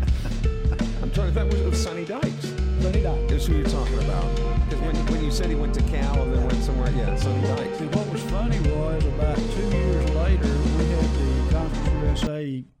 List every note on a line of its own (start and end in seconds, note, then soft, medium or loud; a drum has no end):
0.07 1.16 D1 loud
0.07 kick loud
0.07 ride medium
0.30 snare soft
0.43 0.77 A4 medium
0.43 kick medium
0.43 ride medium
0.65 kick loud
0.79 snare loud
0.79 ride medium
0.79 darbuka tek medium
1.15 1.50 C2 loud
1.15 ride medium
1.15 darbuka dum medium
1.37 1.67 A#4 medium
1.51 1.82 D2 loud
1.51 ride medium
1.72 2.03 A4 medium
1.72 snare medium
1.87 ride medium
2.07 ride soft
2.22 snare loud
2.22 ride medium
2.22 darbuka tek medium
2.22 darbuka dum medium
2.44 2.89 F#4 medium
2.44 snare soft
2.57 2.90 C2 medium
2.57 ride medium
2.78 snare soft
2.78 darbuka dum medium
2.92 4.02 G1 loud
2.92 8.60 G3 medium
2.92 8.60 A#3 medium
2.92 5.76 F4 medium
2.92 3.44 A#4 loud
2.92 kick loud
2.92 ride medium
3.29 kick medium
3.29 ride medium
3.50 3.97 G4 loud
3.50 kick loud
3.65 snare loud
3.65 open hi-hat medium
3.65 darbuka tek medium
3.86 ride soft
4.00 5.76 F1 loud
4.00 4.51 A#4 loud
4.00 ride medium
4.00 darbuka dum medium
4.21 ride soft
4.37 ride medium
4.57 kick medium
4.71 ride medium
4.93 snare soft
5.07 5.58 A4 medium
5.07 snare loud
5.07 ride medium
5.07 darbuka tek medium
5.43 ride medium
5.79 6.87 G1 loud
5.79 8.62 G4 medium
5.79 kick loud
5.79 ride medium
6.01 snare soft
6.14 6.48 A#4 medium
6.14 kick medium
6.14 ride medium
6.35 kick loud
6.50 snare loud
6.50 ride medium
6.50 darbuka tek medium
6.86 7.21 F1 loud
6.86 ride medium
6.86 darbuka dum medium
7.08 7.39 C5 medium
7.21 7.54 G2 loud
7.21 ride loud
7.43 7.74 A#4 loud
7.43 snare soft
7.57 ride medium
7.78 ride soft
7.92 snare loud
7.92 ride medium
7.92 darbuka tek medium
7.92 darbuka dum medium
8.15 8.60 A#4 medium
8.15 snare soft
8.28 8.61 F1 medium
8.28 ride medium
8.49 snare soft
8.49 darbuka dum medium
8.63 9.74 D1 loud
8.63 12.27 D3 medium
8.63 11.47 A#3 medium
8.63 12.27 C4 medium
8.63 12.27 D#4 medium
8.63 12.27 F#4 medium
8.63 9.15 C5 loud
8.63 kick medium
8.63 ride medium
9.00 kick medium
9.00 ride medium
9.21 9.68 A4 medium
9.21 kick medium
9.34 snare loud
9.34 open hi-hat medium
9.34 darbuka tek medium
9.56 ride soft
9.71 11.48 C2 loud
9.71 10.23 C5 medium
9.71 ride medium
9.71 darbuka dum medium
9.93 ride soft
10.07 ride loud
10.28 kick medium
10.43 snare loud
10.43 open hi-hat medium
10.62 snare loud
10.62 open hi-hat medium
10.79 11.29 A#4 medium
10.79 snare medium
10.79 open hi-hat medium
10.79 darbuka tek medium
10.99 snare loud
10.99 open hi-hat medium
11.14 ride medium
11.49 12.27 D1 loud
11.49 12.27 A4 loud
11.49 kick loud
11.49 ride medium
11.73 snare soft
11.85 12.19 C5 medium
11.85 kick medium
11.85 ride medium
12.06 kick medium
12.22 snare loud
12.22 ride medium
12.22 darbuka tek medium